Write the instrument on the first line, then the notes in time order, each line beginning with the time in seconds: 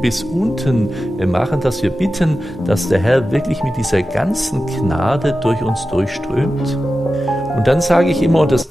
grand piano
Already playing: C2 G2 D#4 F4 C5 A5
0.18 D#4
0.44 C2 C5
0.73 G2 D#4
0.98 D#4 F4
1.25 C5
1.51 A5
1.78 C5
2.04 G2 A5
2.31 D#4
2.59 F2
2.84 D#4
3.10 D5
3.35 D#5
3.61 A5
3.84 G5
4.08 D5
4.30 D#4
4.55 C3
4.77 D#4
4.99 D5
5.24 D#5
5.45 A5
5.69 G5
5.91 D5
6.15 D#4
6.37 C#2
6.60 C#4
6.83 C5
7.06 C#5
7.28 G#5
7.50 F5
7.71 C5
7.94 C#4
8.16 G#2
8.37 C#4
8.59 C5